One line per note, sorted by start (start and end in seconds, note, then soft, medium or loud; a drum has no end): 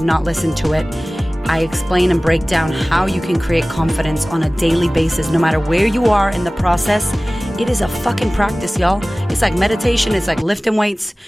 0.10 0.88 G3 medium
0.10 0.89 A#3 medium
0.10 0.89 D4 medium
0.10 0.89 F4 medium
0.10 kick loud
0.10 closed hi-hat medium
0.10 shaker soft
0.25 closed hi-hat soft
0.25 high conga medium
0.37 0.49 G2 medium
0.37 0.58 A#3 loud
0.37 0.58 F4 loud
0.37 0.58 C5 loud
0.37 open hi-hat loud
0.37 low conga medium
0.37 shaker medium
0.52 0.87 G1 medium
0.52 closed hi-hat soft
0.52 shaker soft
0.65 kick loud
0.65 snare loud
0.65 closed hi-hat medium
0.65 shaker soft
0.78 0.98 A#3 medium
0.78 0.99 F4 medium
0.78 0.99 A4 medium
0.78 closed hi-hat soft
0.78 high conga medium
0.91 1.03 C2 loud
0.91 1.98 G3 medium
0.91 1.98 A#3 medium
0.91 1.98 D4 medium
0.91 1.99 F4 medium
0.91 1.99 A4 loud
0.91 open hi-hat medium
0.91 shaker medium
1.06 closed hi-hat soft
1.06 high conga medium
1.06 low conga medium
1.06 shaker soft
1.18 muted clean electric guitar stroke soft
1.18 kick loud
1.18 closed hi-hat medium
1.18 shaker soft
1.33 closed hi-hat soft
1.45 1.60 A#3 loud
1.45 1.60 F4 loud
1.45 1.60 A4 loud
1.45 kick medium
1.45 open hi-hat loud
1.45 low conga medium
1.45 shaker medium
1.60 closed hi-hat soft
1.60 shaker soft
1.72 1.99 A#3 medium
1.72 1.99 F4 medium
1.72 2.00 C5 loud
1.72 kick loud
1.72 snare loud
1.72 closed hi-hat medium
1.72 shaker soft
1.87 closed hi-hat soft
1.99 2.21 C2 loud
1.99 2.43 D4 medium
1.99 2.44 E4 medium
1.99 2.44 A#4 loud
1.99 open hi-hat medium
1.99 shaker medium
2.14 closed hi-hat soft
2.14 shaker soft
2.26 2.48 C2 loud
2.26 3.04 G3 medium
2.26 3.05 C4 medium
2.26 3.05 D4 medium
2.26 3.05 E4 medium
2.26 3.05 A#4 loud
2.26 kick loud
2.26 closed hi-hat medium
2.26 shaker soft
2.41 closed hi-hat soft
2.41 high conga medium
2.53 2.65 G1 medium
2.53 2.74 D4 loud
2.53 2.74 E4 loud
2.53 2.75 G4 loud
2.53 open hi-hat loud
2.53 low conga medium
2.53 shaker medium
2.68 3.03 C2 medium
2.68 closed hi-hat soft
2.68 shaker soft
2.81 kick loud
2.81 snare loud
2.81 closed hi-hat medium
2.81 shaker soft
2.94 3.15 D4 medium
2.94 3.15 E4 medium
2.94 3.15 A#4 loud
2.94 closed hi-hat soft
2.94 high conga medium
3.07 3.19 E2 loud
3.07 4.13 G3 loud
3.07 4.13 C4 medium
3.07 4.13 D4 medium
3.07 4.13 E4 medium
3.07 4.14 A#4 loud
3.07 open hi-hat medium
3.07 shaker medium
3.22 closed hi-hat soft
3.22 high conga medium
3.22 low conga medium
3.22 shaker soft
3.34 3.46 A#1 soft
3.34 muted clean electric guitar stroke soft
3.34 kick loud
3.34 closed hi-hat medium
3.34 shaker soft
3.49 3.70 A#1 medium
3.49 closed hi-hat soft
3.61 3.76 D4 loud
3.61 3.76 E4 loud
3.61 3.77 A#4 loud
3.61 open hi-hat loud
3.61 shaker medium
3.76 3.86 G1 loud
3.76 closed hi-hat soft
3.76 low conga medium
3.76 shaker soft
3.88 4.30 D4 medium
3.88 4.30 E4 medium
3.88 4.31 A#4 medium
3.88 kick loud
3.88 snare loud
3.88 closed hi-hat medium
3.88 shaker soft
4.03 closed hi-hat soft
4.16 4.27 G1 medium
4.16 4.32 G3 medium
4.16 4.32 C4 medium
4.16 4.32 D4 medium
4.16 4.32 E4 medium
4.16 4.32 A#4 medium
4.16 open hi-hat medium
4.16 shaker medium
4.30 closed hi-hat soft
4.30 shaker soft
4.42 5.21 G3 medium
4.42 5.21 C4 medium
4.42 5.21 D4 medium
4.42 5.21 E4 medium
4.42 5.22 C5 medium
4.42 kick loud
4.42 closed hi-hat medium
4.42 shaker soft
4.57 closed hi-hat soft
4.57 high conga medium
4.70 4.81 G1 medium
4.70 4.90 D4 loud
4.70 4.91 E4 loud
4.70 4.91 A#4 loud
4.70 open hi-hat loud
4.70 low conga medium
4.70 shaker medium
4.84 5.20 C2 medium
4.84 closed hi-hat soft
4.84 shaker soft
4.97 kick loud
4.97 snare loud
4.97 closed hi-hat medium
4.97 shaker soft
5.11 5.31 D4 medium
5.11 5.31 E4 medium
5.11 5.32 C5 medium
5.11 closed hi-hat soft
5.11 high conga medium
5.23 5.35 E2 loud
5.23 6.56 G3 medium
5.23 6.56 C4 medium
5.23 6.56 D4 medium
5.23 6.56 E4 medium
5.23 6.57 A#4 loud
5.23 open hi-hat medium
5.23 shaker medium
5.38 closed hi-hat soft
5.38 high conga medium
5.38 low conga medium
5.38 shaker soft
5.51 muted clean electric guitar stroke soft
5.51 kick loud
5.51 closed hi-hat medium
5.51 shaker soft
5.65 closed hi-hat soft
5.77 5.92 D4 loud
5.77 5.92 E4 loud
5.77 5.93 A#4 loud
5.77 kick medium
5.77 open hi-hat loud
5.77 low conga medium
5.77 shaker medium
5.93 closed hi-hat soft
5.93 shaker soft
6.04 6.46 D4 medium
6.04 6.46 E4 medium
6.04 6.47 A#4 loud
6.04 kick loud
6.04 snare loud
6.04 closed hi-hat medium
6.04 shaker soft
6.20 closed hi-hat soft
6.32 6.43 A#1 medium
6.32 open hi-hat loud
6.32 shaker medium
6.47 closed hi-hat soft
6.47 shaker soft
6.58 6.81 G1 loud
6.58 7.37 G3 medium
6.58 7.37 A#3 medium
6.58 7.37 D4 medium
6.58 7.37 F4 medium
6.58 7.38 A4 loud
6.58 kick loud
6.58 closed hi-hat medium
6.58 shaker soft
6.73 closed hi-hat soft
6.73 high conga medium
6.86 6.98 G2 medium
6.86 7.07 A#3 loud
6.86 7.07 F4 loud
6.86 7.07 A4 loud
6.86 open hi-hat loud
6.86 low conga medium
6.86 shaker medium
7.01 7.36 G1 medium
7.01 closed hi-hat soft
7.01 shaker soft
7.13 kick loud
7.13 snare loud
7.13 closed hi-hat medium
7.13 shaker soft
7.27 7.47 A#3 medium
7.27 7.47 F4 medium
7.27 7.48 A4 medium
7.27 closed hi-hat soft
7.27 high conga medium
7.39 7.52 C2 loud
7.39 8.45 G3 loud
7.39 8.45 A#3 medium
7.39 8.45 D4 medium
7.39 8.46 F4 medium
7.39 8.46 A4 loud
7.39 open hi-hat medium
7.39 shaker medium
7.55 closed hi-hat soft
7.55 high conga medium
7.55 low conga medium
7.55 shaker soft
7.67 7.79 F1 soft
7.67 muted clean electric guitar stroke soft
7.67 kick loud
7.67 closed hi-hat medium
7.67 shaker soft
7.82 8.02 F1 medium
7.82 closed hi-hat soft
7.94 8.08 A#3 loud
7.94 8.09 F4 loud
7.94 8.09 A4 loud
7.94 open hi-hat loud
7.94 shaker medium
8.08 8.19 G2 loud
8.08 closed hi-hat soft
8.08 low conga medium
8.08 shaker soft
8.21 8.62 A#3 medium
8.21 8.63 F4 medium
8.21 8.63 A4 loud
8.21 kick loud
8.21 snare loud
8.21 closed hi-hat medium
8.21 shaker soft
8.36 closed hi-hat soft
8.48 8.60 D2 medium
8.48 8.64 G3 medium
8.48 8.64 A#3 medium
8.48 8.64 D4 medium
8.48 8.65 F4 medium
8.48 8.65 A4 medium
8.48 open hi-hat medium
8.48 shaker medium
8.63 closed hi-hat soft
8.63 shaker soft
8.74 9.53 G3 medium
8.74 9.53 A#3 medium
8.74 9.54 D4 medium
8.74 9.54 F4 medium
8.74 kick loud
8.74 closed hi-hat medium
8.74 shaker soft
8.90 closed hi-hat soft
8.90 high conga medium
9.02 9.14 G2 medium
9.02 9.23 A#3 loud
9.02 9.23 F4 loud
9.02 9.23 C5 loud
9.02 open hi-hat loud
9.02 low conga medium
9.02 shaker medium
9.17 9.52 G1 medium
9.17 closed hi-hat soft
9.17 shaker soft
9.30 kick loud
9.30 snare loud
9.30 closed hi-hat medium
9.30 shaker soft
9.43 9.63 A#3 medium
9.43 9.64 F4 medium
9.43 9.64 A4 medium
9.43 closed hi-hat soft
9.43 high conga medium
9.55 9.68 C2 loud
9.55 10.42 G3 medium
9.55 10.42 A#3 medium
9.55 10.42 D4 medium
9.55 10.42 F4 medium
9.55 10.42 A4 loud
9.55 open hi-hat medium
9.55 shaker medium
9.71 closed hi-hat soft
9.71 high conga medium
9.71 low conga medium
9.71 shaker soft
9.83 muted clean electric guitar stroke soft
9.83 kick loud
9.83 closed hi-hat medium
9.83 shaker soft
9.98 closed hi-hat soft
10.10 10.25 A#3 loud
10.10 10.25 F4 loud
10.10 10.25 A4 loud
10.10 kick medium
10.10 open hi-hat loud
10.10 low conga medium
10.10 shaker medium
10.25 closed hi-hat soft
10.25 shaker soft
10.37 10.42 A#3 medium
10.37 10.42 F4 medium
10.37 10.42 A4 medium
10.37 kick loud
10.37 snare loud
10.37 closed hi-hat medium
10.37 shaker soft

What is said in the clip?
not listened to it. I explain and break down how you can create confidence on a daily basis, no matter where you are in the process. It is a fucking practice, y'all. It's like meditation. It's like lifting weights.